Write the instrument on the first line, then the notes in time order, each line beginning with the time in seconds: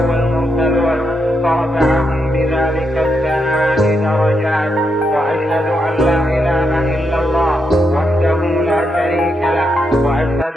fm electric piano
Already playing: A#1 A#2 C#4 F4 A#4 C5 F5
1.80 C2 C3 D#4 G4 A#4 C5
3.05 A#5
3.29 G5
3.53 D#5
3.77 G#2 D#4 G#4 A#4 C5
4.77 A#5
5.01 G5
5.50 G#5
5.98 C2 C3 D#4 G4 A#4 C5 D#5
7.70 F2 D#4 F4 G#4 C5 D#5
8.70 D#5
8.78 F5
8.94 F5
9.19 G#5
9.43 A#5
9.76 C6
9.92 A#1 A#2 C#4 F4 G#4 A#4 C#5